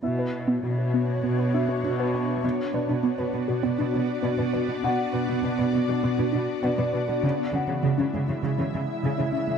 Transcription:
X:1
M:4/4
L:1/16
Q:1/4=100
K:Bdor
V:1 name="Grand piano"
[Ee]8- [Ee]2 e6 | z2 [Dd]12 z2 | [Ff]12 [Dd]4- | [Dd]2 f12 z2 |]
V:2 name="Ambient pad"
[B,DFc]16 | [B,DFd]16- | [B,DFd]16 | [G,Ee]16 |]
V:3 name="Synth pluck"
B, B z B, F F B, z B, B D B, D B B, z | B, z B D B, B F F B, D D z B, B B F | B, z B D B, B F F B, D D z B, B B F | C, z C E, C, C G, G, C, E, E, z C, C C G, |]
V:4 name="Cello section" clef=bass
B,,4 B,,4 B,,4 B,,4 | B,, z B,, B,, B,, B,, B,, B,, B,, B,, B,, z B,, B,, B,, B,, | B,, z B,, B,, B,, B,, B,, B,, B,, B,, B,, z B,, B,, B,, B,, | C, z C, C, C, C, C, C, C, C, C, z C, C, C, C, |]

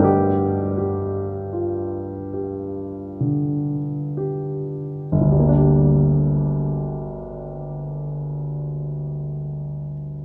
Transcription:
X:1
M:6/8
L:1/8
Q:3/8=23
K:Gm
V:1 name="Grand piano"
G,, G F G D, G | z6 |]
V:2 name="Grand piano"
G4- G z | [G,,,D,,G,B,DG]6 |]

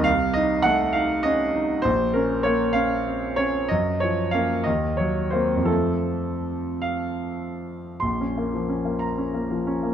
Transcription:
X:1
M:6/8
L:1/16
Q:3/8=62
K:Bbm
V:1 name="Grand piano"
f2 e2 g2 f2 e4 | c2 B2 d2 f4 d2 | e2 d2 f2 e2 d2 c2 | =A6 f6 |
c'6 b6 |]
V:2 name="Grand piano"
C,,2 E2 =A,2 E2 D2 E2 | B,,,2 D2 B,2 D2 C2 D2 | G,,2 F,2 [B,D]2 E,,2 G,2 [B,C]2 | [F,,F,=A,C]12 |
B,,, D B, F, D B,2 D B, F, D B, |]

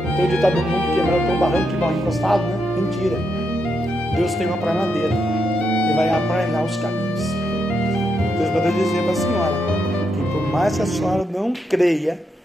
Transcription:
X:1
M:2/4
L:1/16
Q:1/4=118
K:Eb
V:1 name="Violin"
g2 a2 b g3 | f2 g2 a2 c2 | d4 d4 | e4 f2 g2 |
f4 e4 | f4 ^f4 | d4 d4 | e4 f2 g2 |
f4 c4 | [K:Cm] d4 e2 d2 | c4 z4 |]
V:2 name="Grand piano"
(3D,,2 B,2 [FB]2 (3E,,2 B,2 [EB]2 | (3_D,,2 B,2 [EB]2 (3C,,2 A,2 [Ec]2 | (3B,,,2 F,2 f2 (3F2 F,2 F,,2 | (3E,,2 G2 B,2 (3B,,2 G2 B,2 |
(3A,,2 F2 C2 (3A,2 F2 C2 | (3=A,,2 E2 C2 (3=A,2 E2 C2 | (3B,,2 F2 B,2 (3F,2 F2 B,2 | (3E,,2 G2 B,2 (3B,,2 G2 B,2 |
(3A,,2 F2 C2 (3A,2 F2 C2 | [K:Cm] (3F,,2 C2 [FA]2 (3G,,2 =B,2 [FG]2 | (3C,,2 E2 C2 (3G,,2 E2 C2 |]
V:3 name="Cello"
B4 G4 | F4 E4 | D4 F2 D2 | G,2 B,2 B,4 |
A,2 G,2 F,4 | =A,4 A,4 | F,4 B,2 G,2 | G,8 |
F,8- | [K:Cm] F,8 | E,4 F,2 E,2 |]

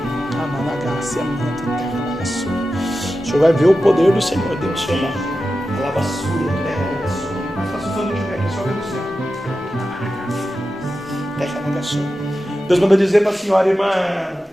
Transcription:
X:1
M:4/4
L:1/16
Q:1/4=111
K:Bm
V:1 name="Violin section"
f2 f2 f2 f2 f2 f2 f2 f2 | f2 f2 f2 f2 f2 f2 f2 f2 | [K:G] a2 a2 a2 a2 g2 g2 g2 g2 | a2 a2 a2 a2 g2 g2 g2 g2 |
g2 g2 g2 g2 g2 g2 g2 g2 | g2 g2 g2 g2 f2 f2 f2 f2 |]
V:2 name="Oboe"
G2 F2 B2 G2 F2 E2 F2 A2 | ^A2 F2 E3 z D2 d2 c2 d c | [K:G] B2 A2 d2 c2 B2 A2 B2 c2 | d2 B2 A4 G2 e2 d2 c B |
A2 G2 c2 A2 G2 F2 G2 E2 | D12- D2 z2 |]
V:3 name="Violin section"
D2 D2 D2 D2 D2 D2 D2 D2 | C2 C2 C2 C2 D2 D2 D2 D2 | [K:G] D2 D2 D2 D2 D2 D2 D2 D2 | D2 D2 D2 D2 D2 D2 D2 D2 |
E2 E2 E2 E2 D2 D2 D2 D2 | D2 D2 D2 D2 D2 D2 D2 D2 |]
V:4 name="Viola section"
B,2 B,2 B,2 B,2 B,2 B,2 B,2 B,2 | ^A,2 A,2 A,2 A,2 B,2 B,2 B,2 B,2 | [K:G] C2 C2 C2 C2 B,2 B,2 B,2 B,2 | C2 C2 C2 C2 B,2 B,2 B,2 B,2 |
G,2 G,2 G,2 G,2 G,2 G,2 G,2 G,2 | B,2 B,2 B,2 B,2 A,2 A,2 A,2 A,2 |]
V:5 name="Lute"
z4 [B,DF]4 z4 [B,DF]4 | z4 [^A,CF]4 z4 [B,DF]4 | [K:G] z4 [CDA]4 z4 [B,DG]4 | z4 [CD]4 z4 [B,D]4 |
z4 [CE]4 z4 D4 | z4 [B,D]4 z4 [A,D]4 |]
V:6 name="Lute" clef=bass
B,,2 B,,2 B,,2 B,,2 B,,2 B,,2 B,,2 B,,2 | F,,2 F,,2 F,,2 F,,2 B,,2 B,,2 B,,2 B,,2 | [K:G] F,,2 F,,2 F,,2 F,,2 G,,2 G,,2 G,,2 G,,2 | F,,2 F,,2 F,,2 F,,2 G,,2 G,,2 G,,2 G,,2 |
C,2 C,2 C,2 C,2 B,,2 B,,2 B,,2 B,,2 | D,2 D,2 D,2 D,2 D,2 D,2 D,2 D,2 |]
V:7 name="Cello section" clef=bass
B,,2 B,,2 B,,2 B,,2 B,,2 B,,2 B,,2 B,,2 | F,,2 F,,2 F,,2 F,,2 B,,2 B,,2 B,,2 B,,2 | [K:G] F,,2 F,,2 F,,2 F,,2 G,,2 G,,2 G,,2 G,,2 | F,,2 F,,2 F,,2 F,,2 G,,2 G,,2 G,,2 G,,2 |
C,2 C,2 C,2 C,2 B,,2 B,,2 B,,2 B,,2 | D,2 D,2 D,2 D,2 D,2 D,2 D,2 D,2 |]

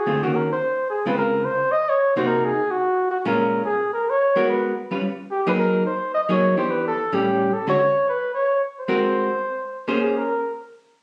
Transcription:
X:1
M:4/4
L:1/8
Q:"Swing" 1/4=218
K:Db
V:1 name="Muted trumpet"
A G B c3 A _c | B2 c2 e d2 c | B A2 G3 G B- | B2 A2 B d3 |
_c2 z4 =G c | B2 c2 e d2 c | =B =A2 =G3 A ^c- | ^c2 _c2 d2 z =c- |
c6- c z | [K:Bbm] A B3 z4 |]
V:2 name="Hollow-body jazz guitar"
[=D,=A,CF] [E,B,_DG]2 z4 [_D,_A,CF]- | [D,A,CF]2 z4 z [C,B,EG]- | [C,B,EG]2 z4 z [B,,A,DF]- | [B,,A,DF]2 z4 z [A,_CGB]- |
[A,_CGB]2 z [=G,DF_c] z3 [_G,B,EA]- | [G,B,EA]2 z3 [G,B,EA]2 [_F,_C=D=G]- | [_F,_C=D=G]2 z [=A,,=G,_D]3 z [=D,_A,^C^F] | z8 |
[A,CGB]3 z4 [B,DAc]- | [K:Bbm] [B,DAc]2 z6 |]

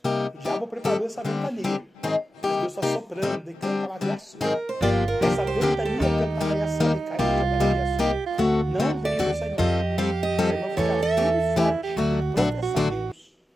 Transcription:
X:1
M:3/4
L:1/8
Q:"Swing" 1/4=151
K:Gm
V:1 name="Steel-string acoustic guitar"
z6 | z6 | z6 | z4 B c |
d B2 c B A | G3 z3 | z6 | z3 d3 |
e2 f e3 | ^c =e4 z | z6 |]
V:2 name="Soprano saxophone"
z6 | z6 | z6 | z6 |
F2 G4 | E6 | F4 G F | ^F4 z2 |
G6 | A4 =E G | ^F2 D F3 |]
V:3 name="Steel-string acoustic guitar"
[C,G,B,EG] z [C,G,B,EG] z [A,,E,G,CGA] z | [D,G,CDG] z [D,G,CDG] z [_A,,E,_G,CE_A] z | [C,G,B,EG] z [C,G,B,EG] z [A,,E,G,CGA] z | [D,G,CDG] z [D,G,CDG] z [_A,,E,_G,CE_A] z |
[D,F,B,DG] z [D,F,B,DG] z [D,F,B,DG] z | [E,G,B,EG] z [E,G,B,EG] z [E,G,B,EG] z | [C,G,B,EG] z [C,G,B,EG] z [C,G,B,EG] z | [D,A,C^FA] z [D,A,CFA] z [D,A,CFA] z |
[F,G,CFA] z [F,G,CFA] z [F,G,CFA] z | [=E,A,^CG] z [E,A,CG] z [E,A,CG] z | [D,^F,A,D^F] z [D,F,A,DF] z [D,F,A,DF] z |]
V:4 name="Upright bass" clef=bass
z6 | z6 | z6 | z6 |
G,,,2 C,,2 D,,2 | E,,6 | C,,6 | D,,2 D,,2 E,,2 |
F,,6 | =E,,6 | D,,2 B,,,2 A,,,2 |]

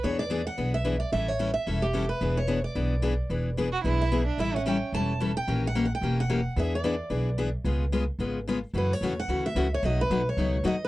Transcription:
X:1
M:4/4
L:1/16
Q:"Swing" 1/4=220
K:Emix
V:1 name="Steel-string acoustic guitar"
c2 d4 f4 e4 d2 | e2 c4 e4 =G4 B2- | B2 c4 d8- d2- | d6 z4 e6 |
e2 f2 =g4 a6 g2- | =g2 f3 f g4 f6 | e2 d12 z2 | z16 |
B2 c4 f4 e4 c2 | ^d2 B4 c6 d3 z |]
V:2 name="Violin"
z16 | z16 | z16 | z6 F2 E6 D2 |
E2 C8 z6 | z16 | z16 | z16 |
z16 | z16 |]
V:3 name="Steel-string acoustic guitar"
[E,B,DG]2 z2 [E,B,DG]2 z2 [E,B,DG]2 z2 [E,B,DG]2 z2 | [E,=G,CEA]2 z2 [E,G,CEA]2 z2 [E,G,CEA]2 z2 [E,G,CEA]2 z2 | [E,B,DG]2 z2 [E,B,DG]2 z2 [E,B,DG]2 z2 [E,B,DG]2 z2 | [E,B,DG]2 z2 [E,B,DG]2 z2 [E,B,DG]2 z2 [E,B,DG]2 z2 |
[E,=G,CEA]2 z2 [E,G,CEA]2 z2 [E,G,CEA]2 z2 [E,G,CEA]2 z2 | [E,^A,C=G^A]2 z2 [E,A,CGA]2 z2 [E,A,CGA]2 z2 [E,A,CGA]2 z2 | [E,B,DG]2 z2 [E,B,DG]2 z2 [E,B,DG]2 z2 [E,B,DG]2 z2 | [C,G,B,^EG]2 z2 [C,G,B,EG]2 z2 [C,G,B,EG]2 z2 [C,G,B,EG]2 z2 |
[C,E,A,CF]2 z2 [C,E,A,CF]2 z2 [C,E,A,CF]2 z2 [C,E,A,CF]2 z2 | [B,,F,A,^DF]2 z2 [B,,F,A,DF]2 z2 [B,,F,A,DF]2 z2 [B,,F,A,DF]2 z2 |]
V:4 name="Upright bass" clef=bass
E,,8 B,,,8 | A,,,8 E,,,8 | E,,,8 B,,,8 | E,,,8 B,,,8 |
A,,,8 E,,,8 | ^A,,,8 E,,,8 | E,,8 B,,,8 | C,,8 G,,,8 |
F,,4 E,,4 D,,4 C,,4 | B,,,4 B,,,4 C,,4 ^D,,4 |]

